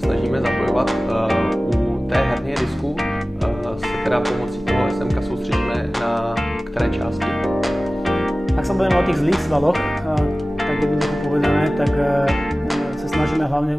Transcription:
<<
  \new Staff \with { instrumentName = "Analog synth pad" } { \time 4/4 \key g \minor \tempo 4 = 71 << { r1 | r1 | <ees' bes''>1 | <bes a''>1 | } \\ { r1 | r1 | <g' f''>1~ | <g' f''>1 | } >> }
  \new Staff \with { instrumentName = "Clean electric guitar" } { \time 4/4 \key g \minor r8 <bes ees' g'>16 r8. <bes ees' g'>16 r8. <bes ees' g'>16 r8. <bes ees' g'>16 r16 | r8 <bes f' a'>16 r8. <bes f' a'>16 r8. <bes f' c''>16 r8. <bes f' a'>16 r16 | r8 <bes ees' g'>16 r8. <bes ees' g'>16 r8. <bes ees' g'>16 r8. <bes ees' g'>16 r16 | r8 <bes f' a'>16 r8. <bes f' a'>16 r8. <bes f' a'>16 r8. <bes f' a'>16 r16 | }
  \new Staff \with { instrumentName = "Tine electric piano" } { \time 4/4 \key g \minor <g c' ees' f' bes'>8. <g c' ees' f' d''>8. <g c' ees' f' bes'>2~ <g c' ees' f' bes'>8 | <g bes d' f' a'>8. <g bes d' f' a'>8. <g bes d' f' a'>2~ <g bes d' f' a'>8 | <g c' ees' f' bes'>8. <g c' ees' f' d''>8. <g c' ees' f' bes'>2~ <g c' ees' f' bes'>8 | <g bes d' f' a'>8. <g bes d' f' a'>8. <g bes d' f' a'>2~ <g bes d' f' a'>8 | }
  \new Staff \with { instrumentName = "Fretless electric bass" } { \clef bass \time 4/4 \key g \minor f,,4. f,16 r16 c,4 ees,16 r16 g,,8~ | g,,4. g,16 r4 d,16 r8 d,16 r16 | f,,4. f,16 r16 c,4 ees,16 r16 g,,8~ | g,,4. g,16 r4 d,16 r8 d,16 r16 | }
  \new DrumStaff \with { instrumentName = "Drums" } \drummode { \time 4/4 <hh bd>16 hh16 hh16 hh16 <hc hh>16 hh16 hh16 hh16 <hh bd>8 <hh bd>16 hh16 <hc hh>16 hh16 hh16 hh16 | <hh bd>16 hh16 hh16 hh16 <hc hh>16 hh16 <hh bd>16 hh16 <hh bd>8 <hc hh bd>16 hh16 <hc hh>16 hh16 hh16 hh16 | <hh bd>16 hh16 hh16 hh16 <hc hh>16 hh16 hh16 hh16 <hh bd>8 <hh bd>16 hh16 <hc hh>16 hh16 hh16 hh16 | <hh bd>16 hh16 hh16 hh16 <hc hh>16 hh16 <hh bd>16 hh16 <hh bd>8 <hc hh bd>16 hh16 <hc hh>16 hh16 hh16 hh16 | }
>>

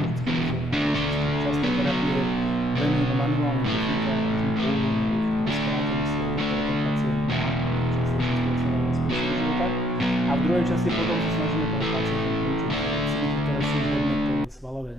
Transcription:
\new Staff \with { instrumentName = "Overdriven electric guitar" } { \clef bass \time 4/4 \key b \dorian \tempo 4 = 133 <e, b,>8 <e, b, e>8 <e, b,>8 <d a d'>8 <d a d'>4. <b, fis b>8 | <b, fis b>2 <b, fis b>2 | <a, e a>2 <a, e a>2 | <d a d'>2 <d a d'>2 |
<e, b, e>2 <e, b, e>2 | <b, fis b>2 <b, fis b>2 | <a, e a>2 <a, e a>2 | <d a d'>2 <d a d'>2 | }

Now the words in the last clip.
to vždy rozdielame na dve časti. Časť tej terapie venujeme manuálnym technikám, aby sme pouvoľňovali všetky tie skrátené svaly, ktoré ten pacient má, najčastejšie z toho sedavého spôsobu života. A v druhej časti potom sa snažíme toho pacienta naučiť e, cviky, ktoré sú vhodné k tej svalovej